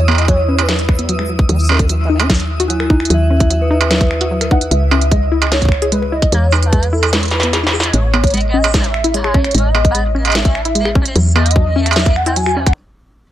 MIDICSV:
0, 0, Header, 1, 7, 480
1, 0, Start_track
1, 0, Tempo, 402685
1, 1777, Time_signature, 4, 2, 24, 8
1, 15184, End_track
2, 0, Start_track
2, 0, Title_t, "Synth texture"
2, 0, Program_c, 0, 99
2, 0, Note_on_c, 0, 64, 87
2, 0, Note_on_c, 0, 87, 84
2, 9467, Note_off_c, 0, 64, 0
2, 9468, Note_off_c, 0, 87, 0
2, 15184, End_track
3, 0, Start_track
3, 0, Title_t, "Soft synth lead"
3, 0, Program_c, 1, 80
3, 0, Note_on_c, 1, 73, 101
3, 215, Note_on_c, 1, 75, 87
3, 233, Note_off_c, 1, 73, 0
3, 336, Note_on_c, 1, 73, 90
3, 353, Note_off_c, 1, 75, 0
3, 574, Note_on_c, 1, 71, 82
3, 592, Note_off_c, 1, 73, 0
3, 659, Note_on_c, 1, 73, 67
3, 676, Note_off_c, 1, 71, 0
3, 743, Note_on_c, 1, 71, 85
3, 761, Note_off_c, 1, 73, 0
3, 1537, Note_off_c, 1, 71, 0
3, 5376, Note_on_c, 1, 78, 104
3, 5617, Note_on_c, 1, 76, 116
3, 5635, Note_off_c, 1, 78, 0
3, 6091, Note_off_c, 1, 76, 0
3, 6099, Note_on_c, 1, 75, 105
3, 6544, Note_off_c, 1, 75, 0
3, 6578, Note_on_c, 1, 73, 105
3, 7024, Note_off_c, 1, 73, 0
3, 7057, Note_on_c, 1, 71, 94
3, 7280, Note_off_c, 1, 71, 0
3, 7297, Note_on_c, 1, 75, 95
3, 7537, Note_on_c, 1, 73, 104
3, 7555, Note_off_c, 1, 75, 0
3, 7777, Note_on_c, 1, 71, 99
3, 7795, Note_off_c, 1, 73, 0
3, 8257, Note_on_c, 1, 69, 86
3, 8275, Note_off_c, 1, 71, 0
3, 8492, Note_off_c, 1, 69, 0
3, 8499, Note_on_c, 1, 71, 87
3, 9170, Note_off_c, 1, 71, 0
3, 9458, Note_on_c, 1, 73, 102
3, 9904, Note_off_c, 1, 73, 0
3, 9936, Note_on_c, 1, 75, 104
3, 10383, Note_off_c, 1, 75, 0
3, 10414, Note_on_c, 1, 76, 120
3, 10892, Note_on_c, 1, 73, 105
3, 10910, Note_off_c, 1, 76, 0
3, 11366, Note_off_c, 1, 73, 0
3, 11373, Note_on_c, 1, 75, 115
3, 12336, Note_on_c, 1, 76, 101
3, 12354, Note_off_c, 1, 75, 0
3, 13056, Note_off_c, 1, 76, 0
3, 13537, Note_on_c, 1, 75, 95
3, 14015, Note_on_c, 1, 76, 96
3, 14033, Note_off_c, 1, 75, 0
3, 14497, Note_on_c, 1, 78, 91
3, 14514, Note_off_c, 1, 76, 0
3, 14737, Note_on_c, 1, 80, 102
3, 14755, Note_off_c, 1, 78, 0
3, 15097, Note_on_c, 1, 78, 92
3, 15115, Note_off_c, 1, 80, 0
3, 15184, Note_off_c, 1, 78, 0
3, 15184, End_track
4, 0, Start_track
4, 0, Title_t, "Synth arpeggio sound"
4, 0, Program_c, 2, 84
4, 98, Note_on_c, 2, 59, 97
4, 134, Note_off_c, 2, 59, 0
4, 338, Note_on_c, 2, 54, 83
4, 373, Note_off_c, 2, 54, 0
4, 578, Note_on_c, 2, 61, 102
4, 637, Note_off_c, 2, 61, 0
4, 818, Note_on_c, 2, 54, 82
4, 853, Note_off_c, 2, 54, 0
4, 1178, Note_on_c, 2, 59, 74
4, 1213, Note_off_c, 2, 59, 0
4, 1298, Note_on_c, 2, 54, 98
4, 1333, Note_off_c, 2, 54, 0
4, 1418, Note_on_c, 2, 56, 72
4, 1477, Note_off_c, 2, 56, 0
4, 1538, Note_on_c, 2, 54, 76
4, 1598, Note_off_c, 2, 54, 0
4, 1778, Note_on_c, 2, 54, 77
4, 1837, Note_off_c, 2, 54, 0
4, 2017, Note_on_c, 2, 61, 95
4, 2053, Note_off_c, 2, 61, 0
4, 2258, Note_on_c, 2, 54, 84
4, 2317, Note_off_c, 2, 54, 0
4, 2497, Note_on_c, 2, 63, 103
4, 2557, Note_off_c, 2, 63, 0
4, 2737, Note_on_c, 2, 54, 82
4, 2773, Note_off_c, 2, 54, 0
4, 3096, Note_on_c, 2, 66, 99
4, 3133, Note_off_c, 2, 66, 0
4, 3217, Note_on_c, 2, 54, 99
4, 3307, Note_off_c, 2, 54, 0
4, 3337, Note_on_c, 2, 70, 72
4, 3373, Note_off_c, 2, 70, 0
4, 3458, Note_on_c, 2, 63, 104
4, 3493, Note_off_c, 2, 63, 0
4, 3698, Note_on_c, 2, 54, 82
4, 3757, Note_off_c, 2, 54, 0
4, 3937, Note_on_c, 2, 61, 97
4, 3973, Note_off_c, 2, 61, 0
4, 4177, Note_on_c, 2, 54, 83
4, 4237, Note_off_c, 2, 54, 0
4, 4416, Note_on_c, 2, 63, 105
4, 4477, Note_off_c, 2, 63, 0
4, 4657, Note_on_c, 2, 54, 84
4, 4693, Note_off_c, 2, 54, 0
4, 5018, Note_on_c, 2, 66, 99
4, 5053, Note_off_c, 2, 66, 0
4, 5137, Note_on_c, 2, 54, 98
4, 5227, Note_off_c, 2, 54, 0
4, 5257, Note_on_c, 2, 70, 75
4, 5293, Note_off_c, 2, 70, 0
4, 5377, Note_on_c, 2, 63, 100
4, 5413, Note_off_c, 2, 63, 0
4, 5617, Note_on_c, 2, 56, 80
4, 5677, Note_off_c, 2, 56, 0
4, 5858, Note_on_c, 2, 61, 97
4, 5893, Note_off_c, 2, 61, 0
4, 6097, Note_on_c, 2, 56, 84
4, 6157, Note_off_c, 2, 56, 0
4, 6337, Note_on_c, 2, 64, 101
4, 6397, Note_off_c, 2, 64, 0
4, 6578, Note_on_c, 2, 56, 80
4, 6613, Note_off_c, 2, 56, 0
4, 6938, Note_on_c, 2, 68, 97
4, 6974, Note_off_c, 2, 68, 0
4, 7058, Note_on_c, 2, 56, 99
4, 7147, Note_off_c, 2, 56, 0
4, 7178, Note_on_c, 2, 71, 74
4, 7213, Note_off_c, 2, 71, 0
4, 7298, Note_on_c, 2, 64, 101
4, 7333, Note_off_c, 2, 64, 0
4, 7537, Note_on_c, 2, 56, 79
4, 7597, Note_off_c, 2, 56, 0
4, 7778, Note_on_c, 2, 63, 99
4, 7814, Note_off_c, 2, 63, 0
4, 8018, Note_on_c, 2, 56, 85
4, 8077, Note_off_c, 2, 56, 0
4, 8257, Note_on_c, 2, 64, 104
4, 8317, Note_off_c, 2, 64, 0
4, 8498, Note_on_c, 2, 56, 83
4, 8534, Note_off_c, 2, 56, 0
4, 8858, Note_on_c, 2, 59, 95
4, 8917, Note_off_c, 2, 59, 0
4, 8978, Note_on_c, 2, 68, 82
4, 9068, Note_off_c, 2, 68, 0
4, 9098, Note_on_c, 2, 63, 74
4, 9188, Note_off_c, 2, 63, 0
4, 9218, Note_on_c, 2, 68, 77
4, 9278, Note_off_c, 2, 68, 0
4, 9458, Note_on_c, 2, 56, 81
4, 9517, Note_off_c, 2, 56, 0
4, 9697, Note_on_c, 2, 59, 103
4, 9733, Note_off_c, 2, 59, 0
4, 9938, Note_on_c, 2, 56, 86
4, 9997, Note_off_c, 2, 56, 0
4, 10177, Note_on_c, 2, 61, 103
4, 10237, Note_off_c, 2, 61, 0
4, 10418, Note_on_c, 2, 56, 83
4, 10454, Note_off_c, 2, 56, 0
4, 10778, Note_on_c, 2, 64, 96
4, 10813, Note_off_c, 2, 64, 0
4, 10898, Note_on_c, 2, 56, 99
4, 10988, Note_off_c, 2, 56, 0
4, 11018, Note_on_c, 2, 68, 74
4, 11054, Note_off_c, 2, 68, 0
4, 11138, Note_on_c, 2, 61, 107
4, 11174, Note_off_c, 2, 61, 0
4, 11377, Note_on_c, 2, 56, 82
4, 11437, Note_off_c, 2, 56, 0
4, 11617, Note_on_c, 2, 59, 100
4, 11653, Note_off_c, 2, 59, 0
4, 11857, Note_on_c, 2, 56, 86
4, 11917, Note_off_c, 2, 56, 0
4, 12097, Note_on_c, 2, 61, 104
4, 12157, Note_off_c, 2, 61, 0
4, 12336, Note_on_c, 2, 56, 80
4, 12372, Note_off_c, 2, 56, 0
4, 12696, Note_on_c, 2, 64, 101
4, 12733, Note_off_c, 2, 64, 0
4, 12815, Note_on_c, 2, 56, 100
4, 12906, Note_off_c, 2, 56, 0
4, 12935, Note_on_c, 2, 68, 74
4, 12972, Note_off_c, 2, 68, 0
4, 13055, Note_on_c, 2, 61, 104
4, 13092, Note_off_c, 2, 61, 0
4, 13296, Note_on_c, 2, 54, 82
4, 13357, Note_off_c, 2, 54, 0
4, 13536, Note_on_c, 2, 59, 102
4, 13573, Note_off_c, 2, 59, 0
4, 13777, Note_on_c, 2, 54, 86
4, 13837, Note_off_c, 2, 54, 0
4, 14017, Note_on_c, 2, 61, 102
4, 14077, Note_off_c, 2, 61, 0
4, 14257, Note_on_c, 2, 54, 83
4, 14293, Note_off_c, 2, 54, 0
4, 14617, Note_on_c, 2, 64, 98
4, 14653, Note_off_c, 2, 64, 0
4, 14737, Note_on_c, 2, 54, 99
4, 14827, Note_off_c, 2, 54, 0
4, 14857, Note_on_c, 2, 66, 75
4, 14893, Note_off_c, 2, 66, 0
4, 14977, Note_on_c, 2, 61, 105
4, 15013, Note_off_c, 2, 61, 0
4, 15184, End_track
5, 0, Start_track
5, 0, Title_t, "FM bass"
5, 0, Program_c, 3, 39
5, 0, Note_on_c, 3, 40, 87
5, 1753, Note_off_c, 3, 40, 0
5, 1777, Note_on_c, 3, 39, 91
5, 3673, Note_off_c, 3, 39, 0
5, 3697, Note_on_c, 3, 39, 88
5, 5593, Note_off_c, 3, 39, 0
5, 5616, Note_on_c, 3, 37, 90
5, 7513, Note_off_c, 3, 37, 0
5, 7537, Note_on_c, 3, 40, 88
5, 9433, Note_off_c, 3, 40, 0
5, 9458, Note_on_c, 3, 33, 91
5, 11354, Note_off_c, 3, 33, 0
5, 11378, Note_on_c, 3, 33, 90
5, 13274, Note_off_c, 3, 33, 0
5, 13297, Note_on_c, 3, 40, 90
5, 15184, Note_off_c, 3, 40, 0
5, 15184, End_track
6, 0, Start_track
6, 0, Title_t, "Struck metal"
6, 97, Note_on_c, 9, 56, 82
6, 137, Note_off_c, 9, 56, 0
6, 137, Note_on_c, 9, 56, 66
6, 177, Note_off_c, 9, 56, 0
6, 177, Note_on_c, 9, 56, 55
6, 217, Note_off_c, 9, 56, 0
6, 217, Note_on_c, 9, 56, 46
6, 257, Note_off_c, 9, 56, 0
6, 257, Note_on_c, 9, 56, 37
6, 298, Note_off_c, 9, 56, 0
6, 298, Note_on_c, 9, 56, 30
6, 417, Note_off_c, 9, 56, 0
6, 698, Note_on_c, 9, 56, 83
6, 817, Note_off_c, 9, 56, 0
6, 2017, Note_on_c, 9, 56, 83
6, 2047, Note_off_c, 9, 56, 0
6, 2047, Note_on_c, 9, 56, 71
6, 2078, Note_off_c, 9, 56, 0
6, 2078, Note_on_c, 9, 56, 57
6, 2108, Note_off_c, 9, 56, 0
6, 2108, Note_on_c, 9, 56, 46
6, 2227, Note_off_c, 9, 56, 0
6, 2618, Note_on_c, 9, 56, 88
6, 2737, Note_off_c, 9, 56, 0
6, 4537, Note_on_c, 9, 56, 89
6, 4656, Note_off_c, 9, 56, 0
6, 5857, Note_on_c, 9, 56, 93
6, 5976, Note_off_c, 9, 56, 0
6, 6457, Note_on_c, 9, 56, 93
6, 6576, Note_off_c, 9, 56, 0
6, 7777, Note_on_c, 9, 56, 93
6, 7896, Note_off_c, 9, 56, 0
6, 8377, Note_on_c, 9, 56, 90
6, 8496, Note_off_c, 9, 56, 0
6, 9698, Note_on_c, 9, 56, 91
6, 9817, Note_off_c, 9, 56, 0
6, 10299, Note_on_c, 9, 56, 89
6, 10418, Note_off_c, 9, 56, 0
6, 11618, Note_on_c, 9, 56, 87
6, 11737, Note_off_c, 9, 56, 0
6, 12217, Note_on_c, 9, 56, 39
6, 12248, Note_off_c, 9, 56, 0
6, 12248, Note_on_c, 9, 56, 50
6, 12278, Note_off_c, 9, 56, 0
6, 12278, Note_on_c, 9, 56, 61
6, 12307, Note_off_c, 9, 56, 0
6, 12307, Note_on_c, 9, 56, 71
6, 12426, Note_off_c, 9, 56, 0
6, 13537, Note_on_c, 9, 56, 87
6, 13656, Note_off_c, 9, 56, 0
6, 14197, Note_on_c, 9, 56, 86
6, 14316, Note_off_c, 9, 56, 0
6, 15184, End_track
7, 0, Start_track
7, 0, Title_t, "Drums"
7, 217, Note_on_c, 9, 42, 52
7, 337, Note_off_c, 9, 42, 0
7, 337, Note_on_c, 9, 36, 118
7, 337, Note_on_c, 9, 42, 61
7, 456, Note_off_c, 9, 36, 0
7, 456, Note_off_c, 9, 42, 0
7, 698, Note_on_c, 9, 42, 49
7, 817, Note_off_c, 9, 42, 0
7, 818, Note_on_c, 9, 26, 50
7, 818, Note_on_c, 9, 40, 122
7, 818, Note_on_c, 9, 42, 63
7, 937, Note_off_c, 9, 26, 0
7, 937, Note_off_c, 9, 40, 0
7, 937, Note_off_c, 9, 42, 0
7, 938, Note_on_c, 9, 42, 35
7, 1057, Note_off_c, 9, 42, 0
7, 1057, Note_on_c, 9, 36, 110
7, 1058, Note_on_c, 9, 26, 49
7, 1176, Note_off_c, 9, 36, 0
7, 1177, Note_off_c, 9, 26, 0
7, 1177, Note_on_c, 9, 42, 51
7, 1296, Note_off_c, 9, 42, 0
7, 1297, Note_on_c, 9, 42, 64
7, 1416, Note_off_c, 9, 42, 0
7, 1418, Note_on_c, 9, 26, 46
7, 1537, Note_off_c, 9, 26, 0
7, 1657, Note_on_c, 9, 36, 117
7, 1776, Note_off_c, 9, 36, 0
7, 1777, Note_on_c, 9, 42, 62
7, 1896, Note_off_c, 9, 42, 0
7, 2137, Note_on_c, 9, 36, 103
7, 2138, Note_on_c, 9, 42, 49
7, 2256, Note_off_c, 9, 36, 0
7, 2257, Note_off_c, 9, 42, 0
7, 2257, Note_on_c, 9, 42, 60
7, 2377, Note_off_c, 9, 42, 0
7, 2618, Note_on_c, 9, 26, 34
7, 2618, Note_on_c, 9, 42, 46
7, 2737, Note_off_c, 9, 26, 0
7, 2737, Note_off_c, 9, 42, 0
7, 2737, Note_on_c, 9, 36, 112
7, 2737, Note_on_c, 9, 40, 114
7, 2737, Note_on_c, 9, 42, 63
7, 2856, Note_off_c, 9, 36, 0
7, 2856, Note_off_c, 9, 40, 0
7, 2856, Note_off_c, 9, 42, 0
7, 2858, Note_on_c, 9, 42, 34
7, 2977, Note_off_c, 9, 42, 0
7, 3097, Note_on_c, 9, 42, 50
7, 3216, Note_off_c, 9, 42, 0
7, 3218, Note_on_c, 9, 42, 62
7, 3337, Note_off_c, 9, 42, 0
7, 3338, Note_on_c, 9, 26, 46
7, 3457, Note_off_c, 9, 26, 0
7, 3457, Note_on_c, 9, 36, 102
7, 3576, Note_off_c, 9, 36, 0
7, 3578, Note_on_c, 9, 26, 50
7, 3638, Note_on_c, 9, 42, 50
7, 3697, Note_off_c, 9, 26, 0
7, 3698, Note_off_c, 9, 42, 0
7, 3698, Note_on_c, 9, 42, 60
7, 3817, Note_off_c, 9, 42, 0
7, 4057, Note_on_c, 9, 36, 109
7, 4057, Note_on_c, 9, 42, 49
7, 4176, Note_off_c, 9, 36, 0
7, 4177, Note_off_c, 9, 42, 0
7, 4178, Note_on_c, 9, 42, 60
7, 4297, Note_off_c, 9, 42, 0
7, 4537, Note_on_c, 9, 42, 49
7, 4656, Note_off_c, 9, 42, 0
7, 4657, Note_on_c, 9, 26, 52
7, 4657, Note_on_c, 9, 40, 112
7, 4657, Note_on_c, 9, 42, 61
7, 4776, Note_off_c, 9, 26, 0
7, 4776, Note_off_c, 9, 40, 0
7, 4776, Note_off_c, 9, 42, 0
7, 4776, Note_on_c, 9, 42, 35
7, 4777, Note_on_c, 9, 36, 97
7, 4895, Note_off_c, 9, 42, 0
7, 4896, Note_off_c, 9, 36, 0
7, 4897, Note_on_c, 9, 26, 52
7, 5016, Note_off_c, 9, 26, 0
7, 5017, Note_on_c, 9, 42, 50
7, 5136, Note_off_c, 9, 42, 0
7, 5257, Note_on_c, 9, 26, 48
7, 5257, Note_on_c, 9, 42, 58
7, 5377, Note_off_c, 9, 26, 0
7, 5377, Note_off_c, 9, 42, 0
7, 5377, Note_on_c, 9, 36, 108
7, 5496, Note_off_c, 9, 36, 0
7, 5498, Note_on_c, 9, 42, 50
7, 5617, Note_off_c, 9, 42, 0
7, 5618, Note_on_c, 9, 42, 64
7, 5737, Note_off_c, 9, 42, 0
7, 5977, Note_on_c, 9, 42, 51
7, 6097, Note_off_c, 9, 42, 0
7, 6097, Note_on_c, 9, 36, 100
7, 6098, Note_on_c, 9, 42, 61
7, 6216, Note_off_c, 9, 36, 0
7, 6217, Note_off_c, 9, 42, 0
7, 6457, Note_on_c, 9, 42, 51
7, 6517, Note_on_c, 9, 26, 36
7, 6576, Note_off_c, 9, 42, 0
7, 6576, Note_on_c, 9, 40, 115
7, 6576, Note_on_c, 9, 42, 65
7, 6637, Note_off_c, 9, 26, 0
7, 6696, Note_off_c, 9, 40, 0
7, 6696, Note_off_c, 9, 42, 0
7, 6697, Note_on_c, 9, 36, 47
7, 6697, Note_on_c, 9, 42, 35
7, 6737, Note_off_c, 9, 36, 0
7, 6737, Note_on_c, 9, 36, 65
7, 6777, Note_off_c, 9, 36, 0
7, 6777, Note_on_c, 9, 36, 86
7, 6816, Note_off_c, 9, 42, 0
7, 6817, Note_on_c, 9, 26, 52
7, 6897, Note_off_c, 9, 36, 0
7, 6936, Note_off_c, 9, 26, 0
7, 6937, Note_on_c, 9, 42, 52
7, 7056, Note_off_c, 9, 42, 0
7, 7057, Note_on_c, 9, 42, 63
7, 7176, Note_off_c, 9, 42, 0
7, 7417, Note_on_c, 9, 42, 50
7, 7418, Note_on_c, 9, 36, 94
7, 7537, Note_off_c, 9, 36, 0
7, 7537, Note_off_c, 9, 42, 0
7, 7537, Note_on_c, 9, 42, 64
7, 7656, Note_off_c, 9, 42, 0
7, 7897, Note_on_c, 9, 42, 53
7, 8017, Note_off_c, 9, 42, 0
7, 8017, Note_on_c, 9, 42, 63
7, 8018, Note_on_c, 9, 36, 113
7, 8136, Note_off_c, 9, 42, 0
7, 8137, Note_off_c, 9, 36, 0
7, 8137, Note_on_c, 9, 42, 36
7, 8256, Note_off_c, 9, 42, 0
7, 8377, Note_on_c, 9, 42, 51
7, 8496, Note_off_c, 9, 42, 0
7, 8497, Note_on_c, 9, 38, 66
7, 8497, Note_on_c, 9, 40, 117
7, 8497, Note_on_c, 9, 42, 67
7, 8616, Note_off_c, 9, 38, 0
7, 8616, Note_off_c, 9, 40, 0
7, 8616, Note_off_c, 9, 42, 0
7, 8617, Note_on_c, 9, 42, 35
7, 8647, Note_off_c, 9, 42, 0
7, 8647, Note_on_c, 9, 42, 28
7, 8677, Note_off_c, 9, 42, 0
7, 8677, Note_on_c, 9, 42, 23
7, 8707, Note_off_c, 9, 42, 0
7, 8707, Note_on_c, 9, 42, 19
7, 8718, Note_on_c, 9, 38, 76
7, 8818, Note_off_c, 9, 38, 0
7, 8818, Note_on_c, 9, 38, 80
7, 8827, Note_off_c, 9, 42, 0
7, 8858, Note_on_c, 9, 42, 54
7, 8937, Note_off_c, 9, 38, 0
7, 8977, Note_off_c, 9, 42, 0
7, 8978, Note_on_c, 9, 38, 89
7, 8978, Note_on_c, 9, 42, 64
7, 9097, Note_off_c, 9, 38, 0
7, 9097, Note_off_c, 9, 42, 0
7, 9138, Note_on_c, 9, 38, 90
7, 9257, Note_off_c, 9, 38, 0
7, 9298, Note_on_c, 9, 38, 97
7, 9338, Note_on_c, 9, 42, 53
7, 9417, Note_off_c, 9, 38, 0
7, 9457, Note_off_c, 9, 42, 0
7, 9458, Note_on_c, 9, 42, 67
7, 9577, Note_off_c, 9, 42, 0
7, 9818, Note_on_c, 9, 36, 108
7, 9818, Note_on_c, 9, 42, 52
7, 9858, Note_off_c, 9, 42, 0
7, 9858, Note_on_c, 9, 42, 43
7, 9898, Note_off_c, 9, 42, 0
7, 9898, Note_on_c, 9, 42, 36
7, 9937, Note_off_c, 9, 36, 0
7, 9938, Note_off_c, 9, 42, 0
7, 9938, Note_on_c, 9, 42, 69
7, 9979, Note_off_c, 9, 42, 0
7, 9979, Note_on_c, 9, 42, 22
7, 10019, Note_off_c, 9, 42, 0
7, 10019, Note_on_c, 9, 42, 19
7, 10138, Note_off_c, 9, 42, 0
7, 10299, Note_on_c, 9, 42, 53
7, 10418, Note_off_c, 9, 42, 0
7, 10418, Note_on_c, 9, 36, 114
7, 10419, Note_on_c, 9, 40, 119
7, 10419, Note_on_c, 9, 42, 70
7, 10537, Note_off_c, 9, 36, 0
7, 10538, Note_off_c, 9, 40, 0
7, 10538, Note_off_c, 9, 42, 0
7, 10539, Note_on_c, 9, 42, 38
7, 10658, Note_off_c, 9, 42, 0
7, 10658, Note_on_c, 9, 26, 57
7, 10777, Note_off_c, 9, 26, 0
7, 10778, Note_on_c, 9, 42, 56
7, 10897, Note_off_c, 9, 42, 0
7, 10898, Note_on_c, 9, 42, 69
7, 11017, Note_off_c, 9, 42, 0
7, 11018, Note_on_c, 9, 26, 52
7, 11137, Note_off_c, 9, 26, 0
7, 11137, Note_on_c, 9, 36, 103
7, 11257, Note_off_c, 9, 36, 0
7, 11258, Note_on_c, 9, 26, 53
7, 11258, Note_on_c, 9, 42, 24
7, 11337, Note_off_c, 9, 42, 0
7, 11337, Note_on_c, 9, 42, 35
7, 11377, Note_off_c, 9, 26, 0
7, 11378, Note_off_c, 9, 42, 0
7, 11378, Note_on_c, 9, 42, 71
7, 11418, Note_off_c, 9, 42, 0
7, 11418, Note_on_c, 9, 42, 43
7, 11537, Note_off_c, 9, 42, 0
7, 11737, Note_on_c, 9, 36, 121
7, 11738, Note_on_c, 9, 42, 55
7, 11856, Note_off_c, 9, 36, 0
7, 11857, Note_off_c, 9, 42, 0
7, 11857, Note_on_c, 9, 42, 70
7, 11977, Note_off_c, 9, 42, 0
7, 12217, Note_on_c, 9, 42, 51
7, 12298, Note_off_c, 9, 42, 0
7, 12298, Note_on_c, 9, 42, 43
7, 12338, Note_off_c, 9, 42, 0
7, 12338, Note_on_c, 9, 26, 53
7, 12338, Note_on_c, 9, 40, 127
7, 12338, Note_on_c, 9, 42, 71
7, 12378, Note_off_c, 9, 42, 0
7, 12378, Note_on_c, 9, 42, 35
7, 12457, Note_off_c, 9, 26, 0
7, 12457, Note_off_c, 9, 40, 0
7, 12457, Note_on_c, 9, 36, 106
7, 12458, Note_off_c, 9, 42, 0
7, 12458, Note_on_c, 9, 42, 39
7, 12576, Note_off_c, 9, 36, 0
7, 12577, Note_off_c, 9, 42, 0
7, 12578, Note_on_c, 9, 26, 53
7, 12697, Note_off_c, 9, 26, 0
7, 12697, Note_on_c, 9, 42, 56
7, 12816, Note_off_c, 9, 42, 0
7, 12817, Note_on_c, 9, 42, 69
7, 12936, Note_off_c, 9, 42, 0
7, 12938, Note_on_c, 9, 26, 51
7, 13057, Note_off_c, 9, 26, 0
7, 13057, Note_on_c, 9, 36, 120
7, 13176, Note_off_c, 9, 36, 0
7, 13177, Note_on_c, 9, 42, 56
7, 13296, Note_off_c, 9, 42, 0
7, 13297, Note_on_c, 9, 42, 67
7, 13416, Note_off_c, 9, 42, 0
7, 13657, Note_on_c, 9, 42, 55
7, 13717, Note_off_c, 9, 42, 0
7, 13717, Note_on_c, 9, 42, 69
7, 13777, Note_on_c, 9, 36, 111
7, 13836, Note_off_c, 9, 42, 0
7, 13896, Note_off_c, 9, 36, 0
7, 14137, Note_on_c, 9, 26, 35
7, 14137, Note_on_c, 9, 42, 50
7, 14217, Note_off_c, 9, 42, 0
7, 14217, Note_on_c, 9, 42, 42
7, 14256, Note_off_c, 9, 26, 0
7, 14256, Note_off_c, 9, 42, 0
7, 14256, Note_on_c, 9, 40, 127
7, 14256, Note_on_c, 9, 42, 67
7, 14297, Note_off_c, 9, 42, 0
7, 14297, Note_on_c, 9, 42, 34
7, 14375, Note_off_c, 9, 40, 0
7, 14377, Note_off_c, 9, 42, 0
7, 14377, Note_on_c, 9, 36, 122
7, 14377, Note_on_c, 9, 42, 39
7, 14496, Note_off_c, 9, 36, 0
7, 14496, Note_off_c, 9, 42, 0
7, 14497, Note_on_c, 9, 26, 50
7, 14616, Note_off_c, 9, 26, 0
7, 14617, Note_on_c, 9, 42, 56
7, 14736, Note_off_c, 9, 42, 0
7, 14737, Note_on_c, 9, 42, 67
7, 14856, Note_off_c, 9, 42, 0
7, 14857, Note_on_c, 9, 26, 49
7, 14976, Note_off_c, 9, 26, 0
7, 15097, Note_on_c, 9, 26, 49
7, 15097, Note_on_c, 9, 36, 105
7, 15097, Note_on_c, 9, 42, 53
7, 15184, Note_off_c, 9, 26, 0
7, 15184, Note_off_c, 9, 36, 0
7, 15184, Note_off_c, 9, 42, 0
7, 15184, End_track
0, 0, End_of_file